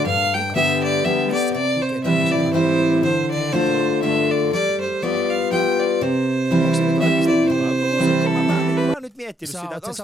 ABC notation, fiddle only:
X:1
M:3/4
L:1/8
Q:"Swing" 1/4=121
K:C
V:1 name="Fiddle"
f g e d e d | d c e d c2 | c d c2 e d | d c d f g d |
c4 e d | c3 A2 B |]